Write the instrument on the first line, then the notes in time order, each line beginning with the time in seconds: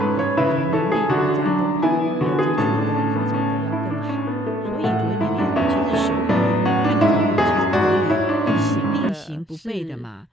grand piano
Already playing: C#4
0.00 G#2 B4
0.19 C#5
0.37 C#3 E4 B4 E5
0.72 E3 C#4 A4
0.92 G#4
1.09 D3 D4 F#4
1.45 F#3 D4
1.82 E3 B3 E4 G#5
2.21 D3 F#4
2.39 G#4
2.58 A2 C#4 A4 A5
2.77 D4
2.96 C#4
3.16 B3
3.34 C#4
3.72 E4
3.90 D4
4.09 C#4
4.27 B3
4.46 A3
4.65 G#3
4.84 A2 A3 F#5
5.21 G#2 E4
5.38 F#2 D4
5.56 E2 B3 C#4 E5
5.93 A3 C#4
6.29 A2 F#3 B3 D5
6.65 C#4 F#5
6.84 D4
7.01 G#2 G#3 E4 E5
7.38 E2 G#4
7.56 F#2
7.73 G#2 F#4 D5
8.10 E4 C#5
8.29 D4
8.47 A2 E3 C#4
8.84 G#2
9.04 F#2